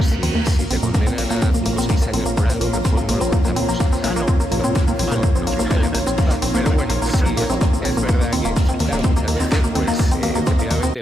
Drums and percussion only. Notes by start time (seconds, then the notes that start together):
0.23 open hi-hat
0.47 kick, crash, ride, shaker
0.59 shaker
0.71 open hi-hat, ride
0.83 shaker
0.94 kick, snare, ride, shaker
1.07 shaker
1.18 snare, open hi-hat, ride
1.24 snare, ride
1.30 snare, ride, shaker
1.36 snare, ride
1.42 kick, ride, shaker
1.54 shaker
1.65 open hi-hat
1.78 snare, shaker
1.89 kick, snare, ride, shaker
2.02 shaker
2.13 open hi-hat, ride
2.26 shaker
2.37 kick, ride, shaker
2.50 open hi-hat, shaker
2.61 open hi-hat, ride
2.74 shaker
2.85 kick, snare, ride, shaker
2.97 shaker
3.09 open hi-hat, ride
3.21 snare, shaker
3.32 kick, ride, shaker
3.45 shaker
3.56 open hi-hat, ride
3.69 snare, shaker
3.80 kick, snare, ride, shaker
3.93 shaker
4.04 open hi-hat, ride
4.16 shaker
4.28 kick, ride, shaker
4.40 shaker
4.52 open hi-hat, ride
4.64 shaker
4.75 kick, snare, ride, shaker
4.88 shaker
4.99 open hi-hat, ride
5.12 shaker
5.23 kick, ride, shaker
5.36 shaker
5.47 open hi-hat
5.59 snare, shaker
5.71 kick, snare, ride, shaker
5.83 shaker
5.95 open hi-hat, ride
6.07 shaker
6.18 kick, ride, shaker
6.31 open hi-hat, shaker
6.42 open hi-hat, ride
6.55 shaker
6.66 kick, snare, ride, shaker
6.78 shaker
6.90 snare, open hi-hat, ride
7.02 snare, shaker
7.13 kick, ride, shaker
7.26 shaker
7.37 open hi-hat, ride
7.50 snare, shaker
7.61 kick, snare, ride, shaker
7.74 shaker
7.85 open hi-hat, ride
7.97 shaker
8.08 kick, ride, shaker
8.21 shaker
8.33 open hi-hat, ride
8.45 shaker
8.56 kick, snare, ride, shaker
8.69 shaker
8.79 snare, open hi-hat, ride
8.86 snare, ride
8.92 snare, ride, shaker
8.99 snare, ride
9.04 kick, ride, shaker
9.16 shaker
9.28 open hi-hat
9.40 snare, shaker
9.52 kick, snare, ride, shaker
9.64 shaker
9.75 open hi-hat, ride
9.88 shaker
9.99 kick, ride, shaker
10.11 open hi-hat, shaker
10.23 open hi-hat, ride
10.35 shaker
10.47 kick, snare, ride, shaker
10.59 shaker
10.71 open hi-hat, ride
10.83 snare, shaker